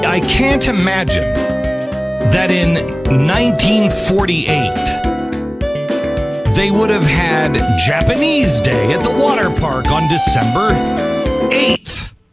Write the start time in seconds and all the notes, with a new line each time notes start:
Already playing: G1 A3 D4 F#4 G4 A4 B4
0.09 snare, closed hi-hat
0.22 D2 G4, snare, clap
0.50 C2 G3 C4 D#4 G4 C5, kick, closed hi-hat
0.65 closed hi-hat
0.79 C2, closed hi-hat
1.08 D#5, kick, closed hi-hat
1.21 C3, closed hi-hat
1.35 G3 C4 D#4 G4 C5, snare, clap
1.49 C2
1.64 C3, kick, closed hi-hat
1.78 snare, closed hi-hat
1.87 D5
1.92 C2 D#5, clap, closed hi-hat
2.20 D2 G3 C4 D#4 G4 C5, closed hi-hat
2.35 snare, closed hi-hat
2.49 D5, snare, clap
2.63 F#2, kick, snare, closed hi-hat
2.77 D#1 G3 C4 D#4 G4 C5, closed hi-hat
2.92 F#1, closed hi-hat
3.05 G1 A3 D4 F#4 G4 B4, kick, closed hi-hat
3.20 closed hi-hat
3.34 G1 E5, kick, closed hi-hat
3.48 closed hi-hat
3.62 A3 D4 F#4 G4 A#4 E5, snare, clap
3.69 B4
3.90 A1, kick, closed hi-hat
4.05 snare, closed hi-hat
4.19 B1, kick, clap, closed hi-hat
4.33 closed hi-hat
4.47 G1 A3 D4 F#4 G4 A4 F#5, closed hi-hat
4.55 B4
4.62 closed hi-hat
4.76 D2 F#5, snare, clap
4.90 closed hi-hat
5.03 D2 A3 C4 E4 F#4 B4, kick, closed hi-hat
5.19 closed hi-hat
5.32 D2, closed hi-hat
5.61 D5, kick, closed hi-hat
5.75 D3, closed hi-hat
5.89 A3 C4 E4 F#4 B4 D5, snare, clap
6.03 D2
6.17 D3, kick, closed hi-hat
6.31 snare, closed hi-hat
6.45 D2 A4, kick, closed hi-hat
6.73 E2 A3 C4 E4 F#4 A#4, closed hi-hat
6.81 B4
6.88 closed hi-hat
7.02 snare, clap
7.16 D3, kick
7.29 A3 C4 E4 F#4 B4, closed hi-hat
7.45 D2, closed hi-hat
7.58 E2 D3 G3 A3 F#5, kick, crash
7.87 E5, closed hi-hat
8.01 E2, kick
8.15 D5, snare, clap, closed hi-hat
8.30 snare
8.43 D2, kick, open hi-hat
8.71 D2 A3 D4 F#4 G4 B4, clap, closed hi-hat
8.85 A3 D4 F#4 G4 B4
9.00 E2 A4, closed hi-hat
9.14 A3 D4 F#4 G4 B4
9.28 snare, clap, closed hi-hat
9.42 E2, snare
9.56 B1, closed hi-hat
9.71 C2
9.84 D2 E3 C4 D4 A5, kick, closed hi-hat
10.13 G5, closed hi-hat
10.27 D2, kick
10.41 F#5, snare, clap, closed hi-hat
10.69 D2 A3 C4 E4 F#4 B4, kick, open hi-hat
10.84 snare
10.97 E2 D5, clap, closed hi-hat
11.25 D2 C5, kick, closed hi-hat
11.39 A3 C4 E4 F#4 B4
11.54 snare, clap, closed hi-hat
11.68 E2 A3 C4 E4 F#4 D5